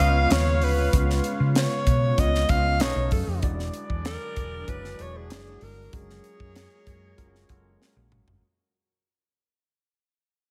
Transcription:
Already playing: C#3 B3 F4 B4 C#5 F5
0.00 C#2 G#3 B3 C#4 F4 B4 F5
0.31 D#2 C#5, snare, closed hi-hat
0.62 D2 B4, open hi-hat
0.93 C#2 G#3 B3 C#4 F4 B4, kick, closed hi-hat
1.10 snare
1.24 closed hi-hat
1.40 C#3
1.55 C#5, snare, closed hi-hat
1.87 B2, kick, closed hi-hat
2.17 C#2 G#3 B3 C#4 F4 B4 D#5, kick, closed hi-hat
2.35 snare
2.49 C#2 G#3 B3 C#4 F4 B4 F5, kick, closed hi-hat
2.80 B1 A3 C#4 D#4 G#4 A4 B4 C#5 D#5, snare, closed hi-hat
2.96 B1
3.11 F#2 A4, kick, open hi-hat
3.27 F2
3.42 E1 D3 F#3 G#3 B3 D4 E4 F#4 G#4 D5, kick, closed hi-hat
3.59 snare
3.74 closed hi-hat
3.90 E2, kick
4.05 A#4, snare, closed hi-hat
4.36 E1, kick, closed hi-hat
4.67 F#1 G#3 D4 E4 F#4 B4 C#5, kick, closed hi-hat
4.84 snare
4.98 E1 G#3 D4 E4 F#4 G#4 C#5, closed hi-hat
5.17 G#4
5.30 F#1, snare, closed hi-hat
5.61 G1 A#4, open hi-hat
5.92 F#1 G#3 A#3 C#4 F4 F#4 G#4 A#4 C#5, kick, closed hi-hat
6.10 snare
6.24 closed hi-hat
6.40 F#2, kick
6.56 snare, closed hi-hat
6.87 F#2, kick, closed hi-hat
7.17 F#1 G#3 C#4 F4 F#4 A#4, kick, closed hi-hat
7.35 snare
7.49 F#1 G#3 C#4 F4 F#4 A4, kick, closed hi-hat
7.56 A#4
7.82 snare
7.96 A#1
8.12 G#1, mid tom
8.27 G1, floor tom

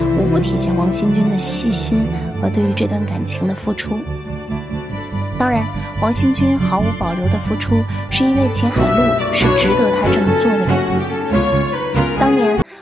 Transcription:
Already playing: C2 E3 E4 E5
0.00 A4 C5
0.19 F#4 B4 C5
0.40 G3 E4 A4 C5 E5
0.63 B4 C5
0.84 A4 C5 E5
1.04 D2 F#3 A3 F#4 D5 A5
1.25 A4 F#5
1.38 C4
1.47 D4 F#4 D5 A5
1.68 E3 A3 A4 F#5
1.89 F#4 D5 A5
2.02 B3
2.11 A3 A4 F#5
2.33 G2 D3 A3 A4 D5 A5
2.55 A4 B4 G5
2.77 A4 D5 A5
2.99 A4 B4 G5
3.20 A4 D5 A5
3.42 A4 B4 G5
3.62 D2 F#4 D5 A5
3.84 D2 F#4 D5 A5
4.05 D2 F#4 D5 A5
4.26 D2 F#4 D5 A5
4.48 D2 F#4 D5 A5
4.69 D2 F#4 D5 A5
4.90 G1 G2 D4 D5 B5
5.11 G1 G2 D4 D5 B5
5.32 G1 G2 D4 D5 B5
5.52 G1 G2 D4 D5 B5
5.73 G1 G2 D4 D5 B5
5.94 G1 G2 D4 D5 B5
6.16 F#1 F#2 D4 D5 C6
6.37 F#1 F#2 D4 D5 C6
6.58 F#1 F#2 D4 D5 C6
6.80 F#1 F#2 D4 D5 C6
7.02 F#1 F#2 D4 D5 C6
7.23 F#1 F#2 D4 D5 C6
7.45 G1 G2 D4 D5 B5
7.67 G1 G2 D4 D5 B5
7.89 G1 G2 D4 D5 B5
8.10 G1 G2 B3 D4 G4 D5 G5 B5
8.32 G1 G2 D4 D5 B5
8.44 C4 A4 A5
8.54 G1 G2 D4 B4 D5 B5
8.76 B1 B2 D4 F#4 G4 E5 E6, tam-tam
8.97 B1 B2 B3 D4
9.19 F#4 D5 D6
9.40 B1 B2 D4 E4 F#4 C#5 C#6
9.61 B1 B2 B3 D4 B4 B5
10.04 F#1 F#2 C#4 F#4 A4 A5
10.25 F#1 F#2 A3 C#4 A4 A5
10.67 F#1 F#2 A3 C#4 F#4 F#5
10.89 F#1 F#2 A3 C#4
10.99 B3 G4 G5
11.10 C#4 A4 A5
11.30 C#2 B3 F4 C#5 C#6
11.52 C#2 G#3 C#4
11.72 D#4 B4 B5
11.94 C#2 B3 C#4 F4 A#4 A#5
12.15 C#2 G#3 B3 C#4 G#4 G#5
12.58 F#1 F#2 A#3 F#4 F#5

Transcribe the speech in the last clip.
无不体现王新军的细心和对于这段感情的付出。当然，王新军毫无保留的付出，是因为秦海璐是值得他这么做的人。当年，